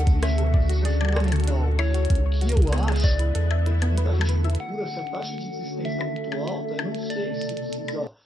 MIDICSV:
0, 0, Header, 1, 7, 480
1, 0, Start_track
1, 0, Tempo, 625000
1, 1614, Time_signature, 4, 2, 24, 8
1, 6198, End_track
2, 0, Start_track
2, 0, Title_t, "Soft synth lead"
2, 0, Program_c, 0, 80
2, 0, Note_on_c, 0, 78, 125
2, 175, Note_on_c, 0, 76, 110
2, 186, Note_off_c, 0, 78, 0
2, 654, Note_on_c, 0, 74, 90
2, 666, Note_off_c, 0, 76, 0
2, 1134, Note_off_c, 0, 74, 0
2, 1374, Note_on_c, 0, 73, 124
2, 2063, Note_off_c, 0, 73, 0
2, 2334, Note_on_c, 0, 74, 127
2, 3263, Note_off_c, 0, 74, 0
2, 3533, Note_on_c, 0, 78, 125
2, 4494, Note_on_c, 0, 76, 114
2, 4506, Note_off_c, 0, 78, 0
2, 5453, Note_on_c, 0, 74, 112
2, 5465, Note_off_c, 0, 76, 0
2, 6198, Note_off_c, 0, 74, 0
2, 6198, End_track
3, 0, Start_track
3, 0, Title_t, "Synth arpeggio sound"
3, 0, Program_c, 1, 84
3, 54, Note_on_c, 1, 50, 74
3, 166, Note_off_c, 1, 50, 0
3, 174, Note_on_c, 1, 61, 84
3, 286, Note_off_c, 1, 61, 0
3, 294, Note_on_c, 1, 69, 74
3, 406, Note_off_c, 1, 69, 0
3, 414, Note_on_c, 1, 74, 77
3, 459, Note_off_c, 1, 74, 0
3, 533, Note_on_c, 1, 66, 75
3, 608, Note_off_c, 1, 66, 0
3, 654, Note_on_c, 1, 68, 84
3, 699, Note_off_c, 1, 68, 0
3, 774, Note_on_c, 1, 74, 79
3, 849, Note_off_c, 1, 74, 0
3, 894, Note_on_c, 1, 68, 74
3, 969, Note_off_c, 1, 68, 0
3, 1014, Note_on_c, 1, 50, 77
3, 1126, Note_off_c, 1, 50, 0
3, 1134, Note_on_c, 1, 62, 100
3, 1246, Note_off_c, 1, 62, 0
3, 1254, Note_on_c, 1, 69, 73
3, 1366, Note_off_c, 1, 69, 0
3, 1374, Note_on_c, 1, 64, 100
3, 1486, Note_off_c, 1, 64, 0
3, 1494, Note_on_c, 1, 66, 79
3, 1568, Note_off_c, 1, 66, 0
3, 1614, Note_on_c, 1, 61, 83
3, 1658, Note_off_c, 1, 61, 0
3, 1734, Note_on_c, 1, 73, 73
3, 1808, Note_off_c, 1, 73, 0
3, 1854, Note_on_c, 1, 66, 79
3, 1929, Note_off_c, 1, 66, 0
3, 1974, Note_on_c, 1, 49, 74
3, 2086, Note_off_c, 1, 49, 0
3, 2094, Note_on_c, 1, 59, 83
3, 2206, Note_off_c, 1, 59, 0
3, 2214, Note_on_c, 1, 68, 74
3, 2326, Note_off_c, 1, 68, 0
3, 2333, Note_on_c, 1, 73, 79
3, 2378, Note_off_c, 1, 73, 0
3, 2454, Note_on_c, 1, 64, 77
3, 2528, Note_off_c, 1, 64, 0
3, 2574, Note_on_c, 1, 69, 87
3, 2619, Note_off_c, 1, 69, 0
3, 2694, Note_on_c, 1, 76, 82
3, 2768, Note_off_c, 1, 76, 0
3, 2814, Note_on_c, 1, 64, 75
3, 2926, Note_off_c, 1, 64, 0
3, 2933, Note_on_c, 1, 59, 100
3, 3008, Note_off_c, 1, 59, 0
3, 3053, Note_on_c, 1, 71, 81
3, 3128, Note_off_c, 1, 71, 0
3, 3173, Note_on_c, 1, 66, 76
3, 3248, Note_off_c, 1, 66, 0
3, 3294, Note_on_c, 1, 71, 74
3, 3339, Note_off_c, 1, 71, 0
3, 3414, Note_on_c, 1, 76, 79
3, 3488, Note_off_c, 1, 76, 0
3, 6198, End_track
4, 0, Start_track
4, 0, Title_t, "String machine"
4, 0, Program_c, 2, 50
4, 0, Note_on_c, 2, 49, 73
4, 0, Note_on_c, 2, 50, 80
4, 0, Note_on_c, 2, 57, 75
4, 0, Note_on_c, 2, 66, 71
4, 0, Note_on_c, 2, 69, 86
4, 1583, Note_off_c, 2, 57, 0
4, 1583, Note_off_c, 2, 69, 0
4, 1595, Note_off_c, 2, 49, 0
4, 1595, Note_off_c, 2, 50, 0
4, 1595, Note_off_c, 2, 66, 0
4, 1612, Note_on_c, 2, 49, 76
4, 1612, Note_on_c, 2, 59, 74
4, 1613, Note_on_c, 2, 56, 71
4, 1613, Note_on_c, 2, 64, 77
4, 1613, Note_on_c, 2, 68, 88
4, 2563, Note_off_c, 2, 49, 0
4, 2564, Note_off_c, 2, 56, 0
4, 2564, Note_off_c, 2, 68, 0
4, 2574, Note_on_c, 2, 50, 83
4, 2574, Note_on_c, 2, 57, 76
4, 2574, Note_on_c, 2, 69, 89
4, 3514, Note_off_c, 2, 59, 0
4, 3514, Note_off_c, 2, 64, 0
4, 3524, Note_off_c, 2, 50, 0
4, 3524, Note_off_c, 2, 57, 0
4, 3524, Note_off_c, 2, 69, 0
4, 3533, Note_on_c, 2, 50, 78
4, 3533, Note_on_c, 2, 57, 72
4, 3533, Note_on_c, 2, 61, 74
4, 3533, Note_on_c, 2, 66, 72
4, 3533, Note_on_c, 2, 69, 88
4, 5434, Note_off_c, 2, 50, 0
4, 5434, Note_off_c, 2, 61, 0
4, 5434, Note_off_c, 2, 66, 0
4, 5452, Note_on_c, 2, 47, 71
4, 5452, Note_on_c, 2, 48, 83
4, 5452, Note_on_c, 2, 64, 73
4, 6198, Note_off_c, 2, 47, 0
4, 6198, Note_off_c, 2, 48, 0
4, 6198, Note_off_c, 2, 57, 0
4, 6198, Note_off_c, 2, 64, 0
4, 6198, Note_off_c, 2, 69, 0
4, 6198, End_track
5, 0, Start_track
5, 0, Title_t, "Sub bass"
5, 0, Program_c, 3, 38
5, 0, Note_on_c, 3, 38, 92
5, 1590, Note_off_c, 3, 38, 0
5, 1614, Note_on_c, 3, 37, 90
5, 2550, Note_off_c, 3, 37, 0
5, 2573, Note_on_c, 3, 40, 88
5, 3509, Note_off_c, 3, 40, 0
5, 6198, End_track
6, 0, Start_track
6, 0, Title_t, "Percussion blips"
6, 774, Note_on_c, 9, 76, 61
6, 804, Note_off_c, 9, 76, 0
6, 804, Note_on_c, 9, 76, 47
6, 834, Note_off_c, 9, 76, 0
6, 834, Note_on_c, 9, 76, 41
6, 864, Note_off_c, 9, 76, 0
6, 864, Note_on_c, 9, 76, 31
6, 941, Note_off_c, 9, 76, 0
6, 1014, Note_on_c, 9, 76, 53
6, 1091, Note_off_c, 9, 76, 0
6, 1374, Note_on_c, 9, 76, 84
6, 1450, Note_off_c, 9, 76, 0
6, 2213, Note_on_c, 9, 76, 64
6, 2290, Note_off_c, 9, 76, 0
6, 2693, Note_on_c, 9, 76, 63
6, 2770, Note_off_c, 9, 76, 0
6, 2933, Note_on_c, 9, 76, 57
6, 3010, Note_off_c, 9, 76, 0
6, 3233, Note_on_c, 9, 76, 88
6, 3310, Note_off_c, 9, 76, 0
6, 4613, Note_on_c, 9, 76, 59
6, 4690, Note_off_c, 9, 76, 0
6, 4853, Note_on_c, 9, 76, 51
6, 4930, Note_off_c, 9, 76, 0
6, 5214, Note_on_c, 9, 76, 83
6, 5291, Note_off_c, 9, 76, 0
6, 6054, Note_on_c, 9, 76, 58
6, 6131, Note_off_c, 9, 76, 0
6, 6198, End_track
7, 0, Start_track
7, 0, Title_t, "Drums"
7, 54, Note_on_c, 9, 36, 114
7, 54, Note_on_c, 9, 42, 52
7, 130, Note_off_c, 9, 36, 0
7, 131, Note_off_c, 9, 42, 0
7, 174, Note_on_c, 9, 37, 115
7, 174, Note_on_c, 9, 42, 67
7, 251, Note_off_c, 9, 37, 0
7, 251, Note_off_c, 9, 42, 0
7, 294, Note_on_c, 9, 42, 36
7, 370, Note_off_c, 9, 42, 0
7, 414, Note_on_c, 9, 36, 109
7, 491, Note_off_c, 9, 36, 0
7, 534, Note_on_c, 9, 42, 50
7, 611, Note_off_c, 9, 42, 0
7, 654, Note_on_c, 9, 42, 62
7, 730, Note_off_c, 9, 42, 0
7, 894, Note_on_c, 9, 37, 113
7, 894, Note_on_c, 9, 42, 16
7, 924, Note_off_c, 9, 42, 0
7, 924, Note_on_c, 9, 42, 18
7, 953, Note_off_c, 9, 42, 0
7, 953, Note_on_c, 9, 42, 21
7, 971, Note_off_c, 9, 37, 0
7, 984, Note_off_c, 9, 42, 0
7, 984, Note_on_c, 9, 42, 23
7, 1014, Note_off_c, 9, 42, 0
7, 1014, Note_on_c, 9, 42, 52
7, 1044, Note_off_c, 9, 42, 0
7, 1044, Note_on_c, 9, 42, 26
7, 1074, Note_off_c, 9, 42, 0
7, 1074, Note_on_c, 9, 42, 30
7, 1103, Note_off_c, 9, 42, 0
7, 1103, Note_on_c, 9, 42, 33
7, 1133, Note_off_c, 9, 42, 0
7, 1133, Note_on_c, 9, 42, 62
7, 1210, Note_off_c, 9, 42, 0
7, 1493, Note_on_c, 9, 42, 51
7, 1570, Note_off_c, 9, 42, 0
7, 1574, Note_on_c, 9, 42, 41
7, 1614, Note_off_c, 9, 42, 0
7, 1614, Note_on_c, 9, 36, 99
7, 1614, Note_on_c, 9, 42, 65
7, 1654, Note_off_c, 9, 42, 0
7, 1654, Note_on_c, 9, 42, 33
7, 1690, Note_off_c, 9, 36, 0
7, 1731, Note_off_c, 9, 42, 0
7, 1854, Note_on_c, 9, 42, 49
7, 1914, Note_off_c, 9, 42, 0
7, 1914, Note_on_c, 9, 42, 67
7, 1934, Note_off_c, 9, 42, 0
7, 1934, Note_on_c, 9, 42, 38
7, 1974, Note_off_c, 9, 42, 0
7, 1974, Note_on_c, 9, 36, 114
7, 1974, Note_on_c, 9, 42, 49
7, 2014, Note_off_c, 9, 42, 0
7, 2014, Note_on_c, 9, 42, 41
7, 2050, Note_off_c, 9, 36, 0
7, 2053, Note_off_c, 9, 42, 0
7, 2053, Note_on_c, 9, 42, 34
7, 2093, Note_off_c, 9, 42, 0
7, 2093, Note_on_c, 9, 37, 121
7, 2093, Note_on_c, 9, 42, 72
7, 2134, Note_off_c, 9, 42, 0
7, 2134, Note_on_c, 9, 42, 24
7, 2170, Note_off_c, 9, 37, 0
7, 2173, Note_off_c, 9, 42, 0
7, 2173, Note_on_c, 9, 42, 20
7, 2213, Note_off_c, 9, 42, 0
7, 2213, Note_on_c, 9, 42, 18
7, 2243, Note_off_c, 9, 42, 0
7, 2243, Note_on_c, 9, 42, 22
7, 2273, Note_off_c, 9, 42, 0
7, 2273, Note_on_c, 9, 42, 26
7, 2303, Note_off_c, 9, 42, 0
7, 2303, Note_on_c, 9, 42, 32
7, 2334, Note_on_c, 9, 36, 109
7, 2380, Note_off_c, 9, 42, 0
7, 2410, Note_off_c, 9, 36, 0
7, 2453, Note_on_c, 9, 42, 54
7, 2530, Note_off_c, 9, 42, 0
7, 2573, Note_on_c, 9, 42, 66
7, 2650, Note_off_c, 9, 42, 0
7, 2813, Note_on_c, 9, 42, 37
7, 2890, Note_off_c, 9, 42, 0
7, 2933, Note_on_c, 9, 42, 53
7, 3010, Note_off_c, 9, 42, 0
7, 3053, Note_on_c, 9, 42, 65
7, 3130, Note_off_c, 9, 42, 0
7, 3293, Note_on_c, 9, 42, 39
7, 3370, Note_off_c, 9, 42, 0
7, 3414, Note_on_c, 9, 42, 24
7, 3453, Note_off_c, 9, 42, 0
7, 3453, Note_on_c, 9, 42, 35
7, 3493, Note_off_c, 9, 42, 0
7, 3493, Note_on_c, 9, 42, 42
7, 3533, Note_off_c, 9, 42, 0
7, 3533, Note_on_c, 9, 42, 65
7, 3610, Note_off_c, 9, 42, 0
7, 3833, Note_on_c, 9, 42, 29
7, 3893, Note_off_c, 9, 42, 0
7, 3893, Note_on_c, 9, 42, 53
7, 3953, Note_off_c, 9, 42, 0
7, 3953, Note_on_c, 9, 42, 45
7, 4013, Note_off_c, 9, 42, 0
7, 4013, Note_on_c, 9, 42, 67
7, 4089, Note_off_c, 9, 42, 0
7, 4133, Note_on_c, 9, 42, 37
7, 4210, Note_off_c, 9, 42, 0
7, 4493, Note_on_c, 9, 42, 61
7, 4570, Note_off_c, 9, 42, 0
7, 4734, Note_on_c, 9, 42, 36
7, 4810, Note_off_c, 9, 42, 0
7, 4853, Note_on_c, 9, 42, 53
7, 4930, Note_off_c, 9, 42, 0
7, 4973, Note_on_c, 9, 42, 64
7, 5050, Note_off_c, 9, 42, 0
7, 5214, Note_on_c, 9, 42, 38
7, 5291, Note_off_c, 9, 42, 0
7, 5334, Note_on_c, 9, 42, 51
7, 5411, Note_off_c, 9, 42, 0
7, 5454, Note_on_c, 9, 42, 66
7, 5531, Note_off_c, 9, 42, 0
7, 5694, Note_on_c, 9, 42, 51
7, 5754, Note_off_c, 9, 42, 0
7, 5754, Note_on_c, 9, 42, 67
7, 5814, Note_off_c, 9, 42, 0
7, 5814, Note_on_c, 9, 42, 53
7, 5891, Note_off_c, 9, 42, 0
7, 5934, Note_on_c, 9, 42, 67
7, 6011, Note_off_c, 9, 42, 0
7, 6054, Note_on_c, 9, 42, 37
7, 6131, Note_off_c, 9, 42, 0
7, 6198, End_track
0, 0, End_of_file